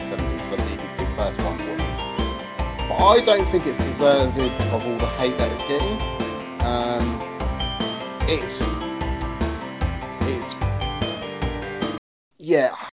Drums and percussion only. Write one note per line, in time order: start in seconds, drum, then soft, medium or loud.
0.18 kick loud
0.18 ride medium
0.39 ride medium
0.58 snare loud
0.58 ride medium
0.79 ride medium
0.98 kick loud
0.98 ride medium
1.19 kick medium
1.19 ride medium
1.39 snare loud
1.39 ride medium
1.59 ride medium
1.79 kick loud
1.79 snare soft
1.79 ride medium
1.99 ride medium
2.19 snare loud
2.19 ride medium
2.39 ride medium
2.59 kick loud
2.59 ride medium
2.79 kick medium
2.79 ride medium
2.99 snare loud
2.99 ride medium
3.19 ride medium
3.39 kick loud
3.39 snare soft
3.39 ride medium
3.59 ride medium
3.79 snare loud
3.79 ride medium
3.99 snare medium
4.13 snare medium
4.19 kick loud
4.19 ride medium
4.39 kick medium
4.39 ride medium
4.60 snare loud
4.60 ride medium
4.80 ride medium
5.00 kick loud
5.00 ride medium
5.20 ride medium
5.39 snare loud
5.39 ride medium
5.60 ride medium
5.79 kick loud
5.79 ride medium
6.00 kick medium
6.00 ride medium
6.20 snare loud
6.20 ride medium
6.40 ride medium
6.60 kick loud
6.60 snare soft
6.60 ride medium
6.80 ride medium
7.00 snare loud
7.00 ride medium
7.20 ride medium
7.40 kick loud
7.40 ride medium
7.60 kick medium
7.60 ride medium
7.80 snare loud
7.80 ride medium
8.00 ride medium
8.20 kick loud
8.20 snare soft
8.20 ride loud
8.41 ride medium
8.61 snare loud
8.61 ride medium
8.81 ride medium
9.01 kick loud
9.01 ride medium
9.21 kick medium
9.21 ride medium
9.41 snare loud
9.41 ride medium
9.61 ride medium
9.81 kick loud
9.81 snare soft
9.81 ride medium
10.01 ride medium
10.21 snare loud
10.21 ride medium
10.41 ride medium
10.61 kick loud
10.61 ride medium
10.81 kick medium
10.81 ride medium
11.02 snare loud
11.02 ride loud
11.22 ride medium
11.42 kick loud
11.42 ride loud
11.62 ride medium
11.82 snare loud
11.82 ride medium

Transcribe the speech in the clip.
seventies, but the the first Wonder Woman. But I don't think it's deserved of all the hate that it's getting. Um, it's it's yeah,